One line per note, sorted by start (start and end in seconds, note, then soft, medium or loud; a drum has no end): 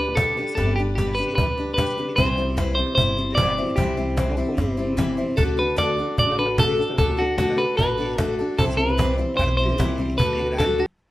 0.00 0.40 D2 medium
0.00 0.16 D4 soft
0.00 0.17 G4 soft
0.00 0.15 B4 medium
0.00 0.17 B4 soft
0.15 0.37 G3 medium
0.15 0.37 D4 medium
0.15 0.37 G4 medium
0.15 0.53 A4 medium
0.15 0.36 B4 medium
0.15 cajon bass medium
0.15 cajon slap loud
0.37 0.56 D4 soft
0.37 0.57 G4 soft
0.37 0.57 B4 soft
0.37 cajon slap soft
0.55 1.20 G1 medium
0.55 0.77 G3 medium
0.55 0.77 D4 medium
0.55 0.78 G4 medium
0.55 0.75 A4 medium
0.55 0.76 B4 medium
0.55 cajon bass medium
0.55 cajon slap soft
0.76 0.81 G4 medium
0.76 0.97 G4 soft
0.76 0.97 B4 soft
0.80 0.97 D4 soft
0.89 cajon slap soft
0.95 1.18 G3 medium
0.95 1.18 D4 medium
0.95 1.15 G4 medium
0.95 1.18 G4 medium
0.95 1.17 B4 medium
0.95 cajon bass medium
0.95 cajon slap medium
1.15 1.34 B4 medium
1.15 1.38 B4 medium
1.19 1.38 D4 soft
1.19 1.38 G4 soft
1.35 2.00 D2 medium
1.35 1.58 G3 medium
1.35 1.58 D4 soft
1.35 1.73 B4 medium
1.35 cajon bass loud
1.35 cajon slap soft
1.40 1.57 G4 medium
1.40 1.56 B4 medium
1.57 1.76 D4 soft
1.57 1.77 G4 soft
1.57 1.77 B4 soft
1.57 cajon slap soft
1.74 1.97 G3 medium
1.74 1.98 D4 medium
1.74 2.16 B4 medium
1.74 cajon bass medium
1.78 1.97 G4 medium
1.78 1.96 B4 medium
1.78 cajon slap loud
1.98 2.17 D4 soft
1.98 2.18 G4 soft
1.98 2.18 B4 soft
1.98 cajon slap soft
2.16 2.81 C2 medium
2.16 2.37 C3 medium
2.16 2.37 E3 medium
2.16 2.38 G3 medium
2.16 2.38 C4 medium
2.16 2.37 E4 medium
2.16 2.61 C5 medium
2.16 2.36 C5 medium
2.16 cajon bass loud
2.16 cajon slap soft
2.38 2.56 G3 soft
2.38 2.56 C4 soft
2.38 2.57 E4 soft
2.38 2.57 C5 soft
2.38 cajon slap soft
2.57 2.77 C3 medium
2.57 2.77 E3 medium
2.57 2.77 G3 medium
2.57 2.77 C4 medium
2.57 2.76 E4 medium
2.57 2.76 C5 medium
2.57 cajon bass medium
2.57 cajon slap loud
2.61 2.74 B4 medium
2.75 2.96 C4 soft
2.75 2.97 E4 soft
2.75 2.94 C5 medium
2.75 2.97 C5 soft
2.75 cajon slap soft
2.79 2.96 G3 soft
2.95 3.60 G1 medium
2.95 3.17 G3 medium
2.95 3.17 C4 medium
2.95 3.17 E4 medium
2.95 3.35 C5 loud
2.95 3.16 C5 medium
2.95 cajon bass loud
2.95 cajon slap soft
3.17 3.37 G3 soft
3.17 3.37 C4 soft
3.17 3.37 E4 soft
3.17 3.38 C5 soft
3.17 cajon slap soft
3.35 3.58 C3 medium
3.35 3.58 E3 medium
3.35 3.58 G3 medium
3.35 3.57 C4 medium
3.35 3.57 E4 medium
3.35 3.78 D5 loud
3.35 cajon bass medium
3.35 cajon slap loud
3.39 3.56 C5 medium
3.57 3.76 G3 soft
3.57 3.77 C4 soft
3.57 3.77 E4 soft
3.57 3.77 C5 soft
3.57 cajon slap soft
3.76 4.40 C2 medium
3.76 3.97 C3 medium
3.76 3.98 E3 medium
3.76 3.98 G3 medium
3.76 3.97 C4 medium
3.76 3.96 E4 medium
3.76 4.53 G4 medium
3.76 3.96 C5 medium
3.76 cajon bass loud
3.76 cajon slap soft
3.97 4.16 G3 soft
3.97 4.16 C4 soft
3.97 4.17 E4 soft
3.97 4.17 C5 soft
3.97 cajon slap soft
4.17 4.37 C3 medium
4.17 4.38 E3 medium
4.17 4.38 G3 medium
4.17 4.37 C4 medium
4.17 4.36 E4 medium
4.17 4.36 C5 medium
4.17 cajon bass medium
4.17 cajon slap medium
4.37 4.56 G3 soft
4.37 4.57 C4 soft
4.37 4.57 E4 medium
4.37 4.58 C5 medium
4.37 cajon slap soft
4.57 5.20 G1 medium
4.57 4.78 G3 medium
4.57 4.77 C4 medium
4.57 4.76 E4 medium
4.57 4.76 C5 medium
4.57 cajon bass loud
4.57 cajon slap soft
4.77 4.96 G3 soft
4.77 4.96 C4 soft
4.77 4.97 E4 soft
4.77 4.97 C5 medium
4.77 cajon slap soft
4.97 5.18 C3 medium
4.97 5.18 E3 medium
4.97 5.18 G3 medium
4.97 5.17 C4 medium
4.97 5.17 E4 medium
4.97 5.16 C5 medium
4.97 cajon bass medium
4.97 cajon slap loud
5.17 5.36 G3 soft
5.17 5.37 C4 soft
5.17 5.37 E4 soft
5.17 5.38 C5 soft
5.17 cajon slap soft
5.37 6.01 D2 medium
5.37 5.58 D3 medium
5.37 5.58 A3 medium
5.37 5.58 D4 medium
5.37 5.57 F#4 medium
5.37 5.43 A4 medium
5.37 5.56 A4 medium
5.37 cajon bass medium
5.37 cajon slap soft
5.57 5.76 D4 soft
5.57 5.76 F#4 soft
5.57 5.77 A4 soft
5.57 5.78 B4 medium
5.76 5.97 D3 medium
5.76 5.97 A3 medium
5.76 5.98 D4 medium
5.76 5.98 F#4 medium
5.76 5.96 A4 medium
5.76 6.16 D5 loud
5.76 cajon bass medium
5.76 cajon slap loud
5.97 6.17 D4 soft
5.97 6.18 F#4 soft
5.97 6.18 A4 soft
5.97 cajon slap soft
6.17 6.81 A1 medium
6.17 6.38 A3 soft
6.17 6.38 D4 medium
6.17 6.38 F#4 medium
6.17 6.37 A4 medium
6.17 6.37 D5 loud
6.17 cajon bass medium
6.17 cajon slap soft
6.38 6.58 D4 soft
6.38 6.58 F#4 soft
6.38 6.58 A4 soft
6.38 6.59 B4 medium
6.38 cajon slap soft
6.58 6.78 D3 medium
6.58 6.78 A3 medium
6.58 6.78 D4 medium
6.58 6.78 F#4 medium
6.58 6.97 A4 medium
6.58 6.76 A4 medium
6.58 cajon bass medium
6.58 cajon slap loud
6.78 6.97 D4 soft
6.78 6.97 F#4 soft
6.78 6.98 A4 soft
6.78 cajon slap soft
6.98 7.61 D2 medium
6.98 7.18 D3 medium
6.98 7.18 A3 medium
6.98 7.19 D4 medium
6.98 7.17 F#4 medium
6.98 7.19 A4 medium
6.98 7.16 A4 medium
6.98 cajon bass loud
6.98 cajon slap soft
7.17 7.37 D4 soft
7.17 7.37 F#4 medium
7.17 7.38 F#4 soft
7.17 7.38 A4 medium
7.38 7.58 D3 medium
7.38 7.59 A3 medium
7.38 7.58 D4 medium
7.38 7.59 F#4 medium
7.38 7.57 F#4 medium
7.38 7.56 A4 medium
7.38 cajon bass medium
7.38 cajon slap medium
7.57 7.77 D4 soft
7.57 7.78 F#4 soft
7.57 7.78 A4 soft
7.57 7.76 B4 medium
7.57 cajon slap soft
7.77 8.41 A1 medium
7.77 7.98 A3 soft
7.77 7.98 D4 medium
7.77 7.98 F#4 medium
7.77 7.96 A4 medium
7.77 8.21 B4 medium
7.77 cajon bass medium
7.77 cajon slap soft
7.98 8.18 D4 soft
7.98 8.18 F#4 soft
7.98 8.18 A4 soft
7.98 cajon slap soft
8.18 8.38 D3 medium
8.18 8.39 A3 medium
8.18 8.39 D4 medium
8.18 8.39 F#4 medium
8.18 8.38 A4 medium
8.18 8.34 A4 medium
8.18 cajon bass medium
8.18 cajon slap loud
8.39 8.58 D4 soft
8.39 8.59 F#4 soft
8.39 8.59 A4 medium
8.39 cajon slap soft
8.58 9.21 C2 medium
8.58 8.78 C3 medium
8.58 8.79 E3 medium
8.58 8.79 G3 medium
8.58 8.78 C4 medium
8.58 8.78 E4 medium
8.58 8.64 A4 medium
8.58 8.77 C5 medium
8.58 cajon bass loud
8.58 cajon slap soft
8.77 8.97 G3 soft
8.77 8.97 C4 soft
8.77 8.98 E4 soft
8.77 9.15 B4 medium
8.77 8.98 C5 medium
8.77 cajon slap soft
8.97 9.18 C3 medium
8.97 9.18 E3 medium
8.97 9.18 G3 medium
8.97 9.18 C4 medium
8.97 9.17 E4 medium
8.97 9.16 C5 medium
8.97 cajon bass medium
8.97 cajon slap loud
9.18 9.37 G3 soft
9.18 9.37 C4 soft
9.18 9.38 E4 soft
9.18 9.38 C5 soft
9.18 cajon slap soft
9.37 9.73 B1 medium
9.37 9.58 G3 medium
9.37 9.59 C4 medium
9.37 9.58 E4 medium
9.37 9.56 C5 medium
9.37 9.57 C5 medium
9.37 cajon bass loud
9.37 cajon slap soft
9.57 9.77 G3 soft
9.57 9.77 C4 soft
9.57 9.78 E4 soft
9.57 10.17 C5 medium
9.57 9.78 C5 medium
9.78 10.13 C2 medium
9.78 9.98 C3 medium
9.78 9.99 E3 medium
9.78 9.98 G3 medium
9.78 9.98 C4 medium
9.78 9.98 E4 medium
9.78 9.97 C5 medium
9.78 cajon bass medium
9.78 cajon slap loud
9.98 10.18 G3 soft
9.98 10.18 C4 soft
9.98 10.18 E4 soft
9.98 10.18 C5 soft
9.98 cajon slap soft
10.18 10.82 D2 medium
10.18 10.38 D3 medium
10.18 10.39 A3 medium
10.18 10.38 D4 medium
10.18 10.38 F#4 medium
10.18 10.36 A4 medium
10.18 10.58 B4 medium
10.18 cajon bass loud
10.18 cajon slap soft
10.38 10.58 D4 soft
10.38 10.58 F#4 soft
10.38 10.58 A4 medium
10.58 10.79 D3 medium
10.58 10.79 A3 medium
10.58 10.79 D4 medium
10.58 10.78 F#4 medium
10.58 10.79 A4 medium
10.58 10.77 A4 medium
10.58 cajon bass medium
10.58 cajon slap loud
10.78 10.86 D4 soft
10.78 10.86 F#4 soft
10.78 10.86 G4 medium
10.78 10.86 A4 soft
10.78 cajon slap soft